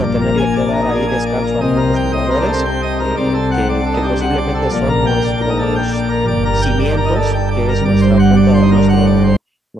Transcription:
<<
  \new Staff \with { instrumentName = "Pipe organ" } { \time 3/4 \key g \minor \tempo 4 = 115 << { \tuplet 3/2 { d''8 bes'8 aes''8 d''8 bes'8 aes'8 aes''8 d''8 bes'8 } | \tuplet 3/2 { ees''8 bes'8 g''8 ees''8 bes'8 a'8 g''8 ees''8 bes'8 } | \tuplet 3/2 { d''8 a'8 fis''8 d''8 a'8 g'8 fis''8 d''8 a'8 } | \tuplet 3/2 { d''8 bes'8 g''8 d''8 bes'8 a'8 g''8 d''8 bes'8 } |
\tuplet 3/2 { d''8 bes'8 g''8 d''8 bes'8 a'8 g''8 d''8 bes'8 } | \tuplet 3/2 { d''8 c''8 fis''8 d''8 c''8 bes'8 fis''8 d''8 c''8 } | } \\ { bes,4~ bes,16 d'16 ees'16 d'16 r4 | c4~ c16 c'16 d'16 c'16 r4 | c4~ c16 d'16 ees'16 d'16 r4 | bes,4~ bes,16 d'16 ees'16 d'16 r4 |
g,4~ g,16 d'16 ees'16 d'16 r4 | g,4~ g,16 d'16 ees'16 d'16 r4 | } >> }
  \new Staff \with { instrumentName = "Pipe organ" } { \clef bass \time 3/4 \key g \minor bes,,2. | c,2. | c,2. | bes,,2. |
g,,2. | g,,2. | }
>>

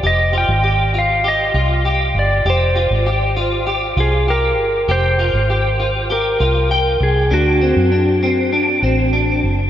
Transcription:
<<
  \new Staff \with { instrumentName = "Electric slide guitar" } { \time 4/4 \key f \dorian \tempo 4 = 99 ees''8 g''4 f''8 ees''4. d''8 | c''2~ c''8 aes'8 bes'4 | c''2 bes'4. aes'8 | fis'2. r4 | }
  \new Staff \with { instrumentName = "Clean electric guitar" } { \time 4/4 \key f \dorian g'8 f'8 g'8 f'8 g'8 f'8 g'4 | g'8 f'8 g'8 f'8 g'8 f'8 g'4 | g'8 f'8 g'8 f'8 g'8 f'8 g''4 | d'8 c'8 d'8 c'8 d'8 c'8 d'4 | }
  \new Staff \with { instrumentName = "Fingered electric bass" } { \clef bass \time 4/4 \key f \dorian f,,8. aes,,4.~ aes,,16 c,4 g,,8 | f,,8. aes,,4.~ aes,,16 c,4 g,,8 | f,,8. aes,,4.~ aes,,16 c,4 c,8 | d,8. fis,4.~ fis,16 a,,4 fis,,8 | }
>>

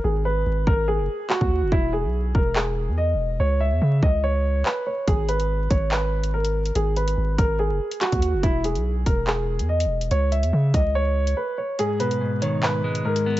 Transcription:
<<
  \new Staff \with { instrumentName = "Grand piano" } { \time 4/4 \key gis \minor \tempo 4 = 143 gis'8 b'4 ais'8 gis'4 fis'4 | e'8 gis'4 ais'8 gis'4 dis''4 | cis''8 e''4 dis''8 cis''4 b'8 cis''8 | gis'8 b'4 cis''8 b'4 ais'4 |
gis'8 b'4 ais'8 gis'4 fis'4 | e'8 gis'4 ais'8 gis'4 dis''4 | cis''8 e''4 dis''8 cis''4 b'8 cis''8 | gis'8 b'4 cis''8 b'4 ais'4 | }
  \new Staff \with { instrumentName = "Clean electric guitar" } { \clef bass \time 4/4 \key gis \minor r1 | r1 | r1 | r1 |
r1 | r1 | r1 | gis,8 b,8 gis,8 dis8 gis,8 gis8 gis,8 b8 | }
  \new Staff \with { instrumentName = "808-style bass" } { \clef bass \time 4/4 \key gis \minor gis,,4 gis,,8 gis,,8. fis,,16 r8. dis,8 fis,,16 | e,,8. b,,8. e,,4~ e,,16 e,8~ e,32 e,,8~ e,,32 | cis,8. e,16 cis8 cis,4. r4 | gis,,4. gis,,2~ gis,,8 |
gis,,4 gis,,8 gis,,8. fis,,16 r8. dis,8 fis,,16 | e,,8. b,,8. e,,4~ e,,16 e,8~ e,32 e,,8~ e,,32 | cis,8. e,16 cis8 cis,4. r4 | r1 | }
  \new DrumStaff \with { instrumentName = "Drums" } \drummode { \time 4/4 r4 r8 bd8 r4 hc16 bd8. | bd4 r8 bd8 hc4 r4 | r4 r8 bd8 r4 hc4 | <hh bd>8 hh16 hh16 r8 <hh bd>8 hc8. hh16 r16 hh8 hh16 |
hh8 hh16 hh16 r8 <hh bd>8 r8. hh16 <hc hh>16 <hh bd>16 hh8 | <hh bd>8 hh16 hh16 r8 <hh bd>8 hc8. hh16 r16 hh8 hh16 | hh8 hh16 hh16 r8 <hh bd>8 r8. hh16 r4 | hh8 hh16 hh16 r8 hh8 hc8. hh16 r16 hh8. | }
>>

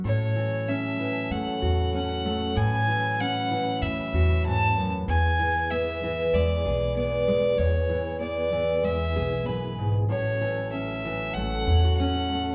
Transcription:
<<
  \new Staff \with { instrumentName = "Fiddle" } { \time 4/4 \key a \major \tempo 4 = 96 cis''4 e''4 fis''4 fis''4 | gis''4 fis''4 e''4 a''8. r16 | gis''4 e''4 d''4 d''4 | cis''4 d''4 e''4 b'8. r16 |
cis''4 e''4 fis''4 fis''4 | }
  \new Staff \with { instrumentName = "Tonewheel organ" } { \time 4/4 \key a \major a'1 | b'1 | gis'1~ | gis'1 |
a'1 | }
  \new Staff \with { instrumentName = "Tonewheel organ" } { \clef bass \time 4/4 \key a \major <fis cis'>1~ | <fis cis'>1 | <e b>1~ | <e b>1 |
<fis cis'>1 | }
  \new Staff \with { instrumentName = "Steel-string acoustic guitar" } { \clef bass \time 4/4 \key a \major << { r4 cis'4 a8 fis'8 cis'8 a8 | r4 cis'4. fis'4. | r4 b4 gis8 gis'8 b8 gis8 | r4 b4 gis8 gis'4. |
r4 cis'4 a8 e'16 fis'16 cis'8 a8 | } \\ { a,8 e4 e2~ e8 | a,8 e4 e4. gis,8 fis,8 | e,8 e4 e2~ e8 | e,8 e4 e4. fis,8 gis,8 |
a,8 e4 e2~ e8 | } >> }
  \new Staff \with { instrumentName = "Upright bass" } { \clef bass \time 4/4 \key a \major a,2 a,8 e,4. | a,2 a,8 e,4. | e,2 e,8 b,,4. | e,2 e,8 b,,4. |
a,,2 a,,8 e,4. | }
>>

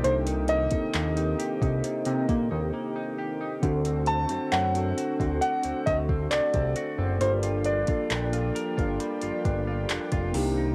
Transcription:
<<
  \new Staff \with { instrumentName = "Grand piano" } { \time 4/4 \key g \minor \tempo 4 = 67 c''8 ees''2. r8 | r8 a''8 fis''4 fis''8 ees''8 d''4 | c''8 d''2. r8 | }
  \new Staff \with { instrumentName = "Tine electric piano" } { \time 4/4 \key g \minor <bes d' ees' a'>8 r16 <bes c' ees' a'>16 r16 <bes c' ees' g'>4. r4 r16 | <c' d' fis' a'>8 r16 <c' d' fis' c''>16 r16 <c' d' fis' a'>4. r4 r16 | <bes d' f' a'>8 r16 <bes d' f' a'>16 r16 <bes d' f' a'>4. r8. <bes d' ees' g'>8 | }
  \new Staff \with { instrumentName = "Clean electric guitar" } { \time 4/4 \key g \minor <c bes ees' g'>16 ees'16 bes16 ees'16 bes16 ees'16 g'16 ees'16 c16 ees'16 bes16 ees'16 bes16 ees'16 g'16 ees'16 | d16 c'16 a16 c'16 a16 c'16 fis'16 c'16 d16 c'16 a16 c'16 a16 c'16 fis'16 c'16 | g16 f'16 d'16 f'16 d'16 f'16 bes'16 f'16 g16 f'16 d'16 f'16 d'16 f'16 c16 ees'16 | }
  \new Staff \with { instrumentName = "Analog synth pad" } { \time 4/4 \key g \minor << { <bes g'>1 | <a fis'>1 | <bes g'>1 | } \\ { <ees c'>1 | <d c'>1 | <f d'>2.~ <f d'>8 <ees c'>8 | } >> }
  \new Staff \with { instrumentName = "Analog synth bass" } { \clef bass \time 4/4 \key g \minor c,8. ees,16 ees,8 r16 c,16 r16 c16 bes,16 ees,16 r4 | d,8. fis,16 fis,8 r16 d,16 r16 d,16 d,8 c,16 c,16 r16 fis,,16 | g,,8. bes,,16 bes,,8 r16 g,,16 r16 g,,16 g,,8 f,,16 f,,16 c,8 | }
  \new DrumStaff \with { instrumentName = "Drums" } \drummode { \time 4/4 hh16 hh16 hh16 <hh bd>16 <hc hh>16 hh16 hh16 <hh bd>16 hh16 hh16 <hh bd>8 r4 | <hh bd>16 hh16 hh16 hh16 <hc hh>16 hh16 hh16 <hh bd>16 hh16 hh16 <hh bd>16 bd16 <hc hh>16 <hh bd>16 hh8 | hh16 hh16 hh16 <hh bd>16 <hc hh>16 hh16 hh16 <hh bd>16 hh16 hh16 <hh bd>8 <hc hh>16 <hh bd>16 hho8 | }
>>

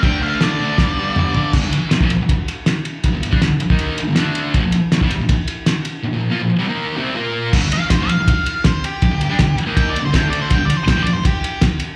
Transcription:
<<
  \new Staff \with { instrumentName = "Lead electric guitar" } { \time 4/4 \key g \minor \tempo 4 = 160 g''8 f''8 d''2. | r1 | r1 | r1 |
r1 | r8 f''8 c''8 f''4. c''8 g'8~ | g'4. r8 \tuplet 3/2 { g''8 d''8 c''8 g''8 d''8 c''8 } | \tuplet 3/2 { g''8 d''8 c''8 g''8 d''8 c''8 } g'4 r4 | }
  \new Staff \with { instrumentName = "Distorted electric guitar" } { \clef bass \time 4/4 \key g \minor <d a d'>8 <d a d'>8 <d a d'>8 <d a d'>8 <g, d g>8 <g, d g>8 <g, d g>8 <g, d g>8 | <g, d>16 <g, d>16 r8. <bes, f>16 r2 r8 | r16 <g, d>8 <g d'>16 <g, d>16 r8 <ees bes ees'>8. r16 <g, d>16 <d a d'>4 | <bes, f>16 <bes, f>16 r8. <c g>16 r2 r8 |
r16 <bes, f>8 <bes f'>16 <bes, f>16 r16 <c g>16 <ees bes ees'>8. <c g c'>8 <bes f' bes'>4 | <g, d>16 <g, d>16 r8. <bes, f>16 r2 r8 | r16 <g, d>8 <g d'>16 <g, d>16 r8 <ees bes ees'>8. r16 <g, d>16 <d a d'>4 | <g, d>16 <g, d>16 r8. <bes, f>16 r2 r8 | }
  \new DrumStaff \with { instrumentName = "Drums" } \drummode { \time 4/4 <cymc bd>4 <cymc sn>4 <bd sn>4 toml8 tomfh8 | <cymc bd>8 cymr8 <cymr sn>16 bd16 cymr8 <bd cymr>8 cymr8 <cymr sn>8 cymr8 | <bd cymr>8 cymr16 bd16 <cymr sn>8 cymr16 bd16 cymr8 cymr8 <cymr sn>8 cymr8 | <bd cymr>8 cymr8 <cymr sn>16 bd16 cymr8 <bd cymr>8 cymr8 <cymr sn>8 cymr8 |
r4 r4 r4 r4 | <cymc bd>8 cymr8 <bd cymr sn>8 cymr8 <bd cymr>8 cymr8 <bd cymr sn>8 cymr8 | <bd cymr>8 cymr8 <bd cymr sn>8 cymr8 <bd cymr>8 cymr8 <bd cymr sn>8 cymr8 | <bd cymr>8 cymr8 <bd cymr sn>8 cymr8 <bd cymr>8 cymr8 <bd cymr sn>8 cymr8 | }
>>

